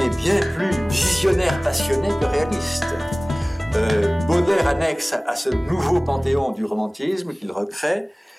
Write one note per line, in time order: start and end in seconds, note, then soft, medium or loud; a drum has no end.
0.00 0.52 E1 loud
0.00 0.29 E4 loud
0.00 0.80 D5 medium
0.00 0.55 E5 medium
0.12 kick medium
0.12 shaker medium
0.29 1.49 E4 medium
0.29 shaker soft
0.42 finger snap medium
0.42 shaker soft
0.59 1.79 D4 medium
0.71 3.06 E1 medium
0.71 2.08 G#4 medium
0.71 high conga medium
0.71 shaker medium
0.90 muted conga medium
0.90 low conga medium
0.90 shaker soft
1.02 2.25 B4 medium
1.02 kick loud
1.02 shaker soft
1.32 2.42 D5 medium
1.32 kick loud
1.32 shaker medium
1.49 2.09 E4 medium
1.49 finger snap medium
1.49 low conga medium
1.49 shaker soft
1.63 shaker soft
1.79 2.99 D4 medium
1.79 high conga medium
1.93 shaker medium
2.09 2.82 E4 medium
2.09 shaker soft
2.21 4.08 B3 loud
2.21 kick loud
2.21 shaker soft
2.39 muted conga soft
2.39 high conga medium
2.39 shaker soft
2.52 3.62 D5 medium
2.52 shaker medium
2.70 shaker soft
2.82 3.29 E4 medium
2.82 finger snap medium
2.82 shaker soft
2.99 3.72 D4 medium
2.99 shaker soft
3.12 3.72 E1 medium
3.12 high conga medium
3.12 shaker medium
3.30 4.31 E4 medium
3.30 muted conga medium
3.30 low conga loud
3.30 shaker soft
3.42 kick loud
3.42 shaker soft
3.60 4.63 E5 medium
3.60 shaker soft
3.71 4.42 E2 loud
3.71 4.02 D4 medium
3.71 kick medium
3.71 high conga soft
3.71 shaker medium
3.89 finger snap medium
3.89 low conga loud
3.89 shaker soft
4.02 5.70 D4 medium
4.02 shaker soft
4.19 high conga medium
4.19 shaker soft
4.32 4.62 E4 medium
4.32 high conga medium
4.32 shaker medium
4.49 5.72 B4 medium
4.49 shaker soft
4.62 4.81 E1 loud
4.62 5.51 E4 loud
4.62 kick loud
5.52 6.38 E1 medium
5.52 7.09 E4 medium
5.52 kick loud